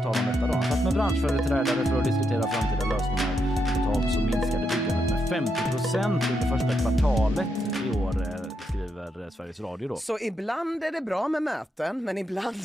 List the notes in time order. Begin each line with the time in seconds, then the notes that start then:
Already playing: B2 E5 F#5
0.15 B3, clap, closed hi-hat
0.34 B1, closed hi-hat
0.53 B2 E5, closed hi-hat
0.63 clap
0.71 B1 B3, open hi-hat
0.91 C#2 C#3 G#3 C#4 E4 E5, closed hi-hat
1.09 C#2 E4, closed hi-hat
1.29 E5 G#5, cross-stick, closed hi-hat
1.39 cross-stick
1.47 C#4, closed hi-hat
1.67 E4, clap, closed hi-hat
1.86 C#2 E5, closed hi-hat
2.05 G#2, closed hi-hat
2.23 closed hi-hat
2.43 A3 F#4 F#5 A5, closed hi-hat
2.53 clap
2.61 F#1, closed hi-hat
2.81 C#6, cross-stick, closed hi-hat
2.91 cross-stick
2.99 F#5 B5, closed hi-hat
3.18 C#4, clap, closed hi-hat
3.38 F#1 A5, closed hi-hat
3.57 F#1 F#5, closed hi-hat
3.67 clap
3.75 F#1 C#4, closed hi-hat
3.94 E1 E3 G#3 B3 E4 E5, closed hi-hat
4.13 D#1 E4, closed hi-hat
4.32 D#5 G#5, cross-stick, closed hi-hat
4.43 cross-stick
4.51 closed hi-hat
4.71 E4, clap, closed hi-hat
4.89 E2 E5, closed hi-hat
5.08 E1, closed hi-hat
5.27 closed hi-hat
5.46 B2 A3 E5 A5, closed hi-hat
5.56 clap
5.65 B2, closed hi-hat
5.72 closed hi-hat
5.78 closed hi-hat
5.84 B5, cross-stick, closed hi-hat
5.94 cross-stick
6.03 E5 F#5, closed hi-hat
6.22 B3, clap, closed hi-hat
6.41 B1, closed hi-hat
6.60 B2 E5, closed hi-hat
6.70 clap
6.79 B1 B3, open hi-hat
6.98 G#3, kick, closed hi-hat, downlifter
7.17 C#4, kick, closed hi-hat
7.36 G#5, closed hi-hat
7.55 G#3, closed hi-hat
7.60 closed hi-hat
7.65 closed hi-hat
7.70 closed hi-hat
7.74 C#4, clap, closed hi-hat
7.93 G#5, kick, closed hi-hat
8.12 kick, closed hi-hat
8.19 closed hi-hat
8.25 closed hi-hat
8.31 closed hi-hat
8.38 closed hi-hat
8.44 closed hi-hat
8.50 A5, closed hi-hat
8.60 clap
8.69 kick, closed hi-hat
8.88 closed hi-hat
9.07 A5, closed hi-hat
9.26 A3
9.64 A5
9.83 A3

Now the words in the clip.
tal om detta då. Han satt med branschföreträdare för att diskutera framtida lösningar. Totalt så minskade byggandet med 50% under första kvartalet i år eh, skriver Sveriges Radio då. Så ibland är det bra med möten men ibland